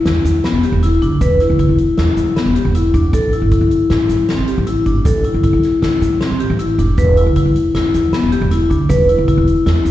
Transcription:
0.05 E2 E4, snare, closed hi-hat
0.24 E2, closed hi-hat, shaker
0.44 B3, snare, closed hi-hat
0.53 E1
0.63 G4, closed hi-hat
0.72 E1
0.83 E4, snare, closed hi-hat, shaker
1.02 D2 D4, kick, closed hi-hat, shaker
1.21 E1 B4, kick, closed hi-hat, shaker
1.40 E4, snare, closed hi-hat
1.50 D2
1.59 E4, kick, closed hi-hat
1.69 E1
1.78 closed hi-hat
1.98 E2 E4, snare, closed hi-hat
2.17 E2, closed hi-hat, shaker
2.36 B3, snare, closed hi-hat
2.46 E1
2.55 G4, closed hi-hat
2.65 E1
2.75 E4, closed hi-hat, shaker
2.94 E2 D4, kick, closed hi-hat, shaker
3.13 A1 A4, kick, closed hi-hat, shaker
3.33 E4, closed hi-hat
3.42 G1
3.52 E4, kick, closed hi-hat
3.61 A1
3.71 closed hi-hat
3.90 A2 E4, snare, closed hi-hat
4.09 A2, snare, closed hi-hat, shaker
4.29 C4, snare, closed hi-hat
4.38 A1
4.47 G4, closed hi-hat
4.58 A1
4.67 E4, closed hi-hat, shaker
4.86 G1 D4, kick, closed hi-hat
5.05 A1 A4, kick, closed hi-hat, shaker
5.24 E4, closed hi-hat
5.34 G1
5.43 E4, kick, closed hi-hat
5.53 A1
5.63 snare, closed hi-hat
5.82 A2 E4, snare, closed hi-hat
6.01 A2, closed hi-hat, shaker
6.21 C4, snare, closed hi-hat
6.31 A1
6.40 G4, closed hi-hat
6.50 A1
6.59 E4, closed hi-hat
6.78 F1 D4, snare, closed hi-hat
6.98 E1 B4, kick, closed hi-hat, shaker
7.17 E4, closed hi-hat
7.26 D2
7.36 E4, kick, closed hi-hat
7.45 E1
7.56 closed hi-hat
7.75 E2 E4, snare, closed hi-hat
7.94 E2, snare, closed hi-hat, shaker
8.13 B3, snare, closed hi-hat
8.23 E1
8.32 G4, closed hi-hat
8.41 E1
8.51 E4, snare, closed hi-hat, shaker
8.70 D2 D4, kick, closed hi-hat, shaker
8.89 E1 B4, kick, closed hi-hat, shaker
9.09 E4, closed hi-hat
9.18 D2
9.28 E4, kick, closed hi-hat
9.37 E1
9.47 closed hi-hat
9.66 E2 E4, snare, closed hi-hat
9.85 E2, closed hi-hat, shaker

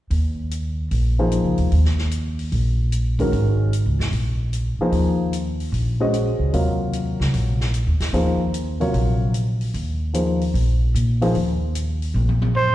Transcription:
0.10 D#2, open hi-hat
0.51 closed hi-hat
0.91 A#1, open hi-hat
1.19 F3 A#3 D#4 G#4 C5
1.31 closed hi-hat
1.44 C#2
1.58 D2, open hi-hat
1.72 D#2, open hi-hat
1.85 snare
1.98 snare
2.11 closed hi-hat
2.39 open hi-hat
2.52 A#1, open hi-hat
2.92 closed hi-hat
3.19 D#3 G#3 C#4 F#4 A#4, kick, open hi-hat
3.32 G#1, open hi-hat
3.73 closed hi-hat
3.86 C#2
3.99 E2, snare
4.12 A#1, open hi-hat
4.53 closed hi-hat
4.79 F3 A#3 D#4 G#4 C5, muted upright bass stroke
4.92 D#2, open hi-hat
5.33 closed hi-hat
5.60 open hi-hat
5.72 A#1, open hi-hat
6.00 G#3 C#4 F#4 C5 D#5
6.13 closed hi-hat
6.39 C#2
6.53 D#2 C3 F#3 F4 A#4 C#5, open hi-hat
6.93 closed hi-hat
7.20 C#2, snare
7.34 A#1, open hi-hat
7.61 snare
7.74 closed hi-hat
7.87 D#2
8.00 E2, snare, open hi-hat
8.13 D#2 F3 A#3 D#4 G#4 C5, open hi-hat
8.54 closed hi-hat
8.80 C3 F#3 F4 A#4 C#5, open hi-hat
8.94 A#1, open hi-hat
9.34 closed hi-hat
9.61 open hi-hat
9.74 D#2, open hi-hat
10.14 F3 A#3 D#4 G#4 C5, closed hi-hat
10.41 open hi-hat
10.54 A#1, open hi-hat
10.94 A#2, closed hi-hat
11.21 F3 A#3 D#4 G#4 C5, open hi-hat
11.35 D#2, open hi-hat
11.75 closed hi-hat
12.02 open hi-hat
12.14 A#1, high tom
12.29 high tom
12.42 high tom
12.55 C5, floor tom
12.68 floor tom

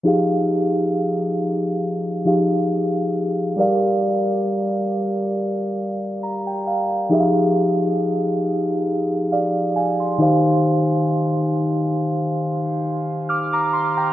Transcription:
0.03 F3 D#4 G4 G#4
0.07 F5
2.25 F3 D#4 G4 G#4 F5
3.56 G3 G4 A#4 D5
3.60 F5
6.23 A#5
6.47 G5
6.67 F5
7.09 F3 D#4 G4 G#4
7.13 E5
7.20 F5
9.32 D5 F5
9.76 F5 G#5
10.00 G#5 C6
10.18 D#3 D#4 G4 C5
10.22 F5
13.29 D6 F6
13.53 A#5 D6
13.73 C6
13.97 G5 A#5

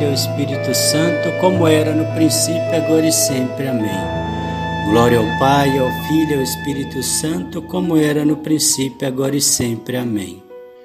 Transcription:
Already playing: A2 E5
0.07 B3
0.52 G#4 D5
1.04 B4
1.55 A2 E5
2.10 B3
2.67 G#4
3.28 B4
3.88 A1 A5
4.02 E2
4.14 E3
4.25 A3
4.36 C4
4.48 E4

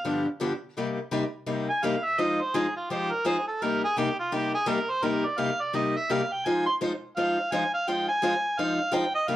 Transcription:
Already playing: F5
0.05 G2 D3 F3 B3 D4 G4
0.40 G2 D3 F3 B3 D4 G4
0.77 C3 G3 A#3 D#4 G4
1.11 C3 G3 A#3 D#4 G4
1.46 C3 G3 A#3 D#4 G4
1.70 G#5
1.83 C3 G3 A#3 D#4 G4 F5
2.05 E5
2.18 F3 G#3 D#4 F4 C5 D#5
2.41 C5
2.54 F3 G#3 D#4 F4 G#4 C5
2.76 F4
2.90 F3 G#3 D#4 F4 G4 C5
3.11 A#4
3.25 F3 G#3 D#4 F4 G#4 C5
3.48 A4
3.62 C3 G3 A#3 D#4 G4 A#4
3.84 G#4
3.96 C3 G3 A#3 D#4 G4
4.19 F4
4.32 C3 G3 A#3 D#4 G4
4.54 G#4
4.66 C3 G3 A#3 D#4 G4 A#4
4.90 C5
5.02 C3 G3 A#3 D#4 G4 A#4
5.26 D5
5.38 C3 G3 A#3 D#4 G4 F5
5.61 D5
5.73 C3 G3 A#3 D#4 G4 D#5
5.96 E5
6.10 C3 G3 A#3 D#4 G4 F5
6.32 G5
6.46 F3 G#3 D#4 F4 C5 G#5
6.66 C6
6.81 F3 G#3 D#4 F4 C5
7.16 F3 G#3 D#4 F4 C5 F5
7.52 F3 G#3 D#4 F4 C5 G#5
7.74 F5
7.88 F3 G#3 D#4 F4 C5 G5
8.09 G#5
8.22 F3 G#3 D#4 F4 C5
8.59 F3 G#3 D#4 F4 C5 F5
8.92 F3 G#3 D#4 F4 C5 G5
9.15 D#5
9.28 C3 G3 A#3 D#4 G4 F5

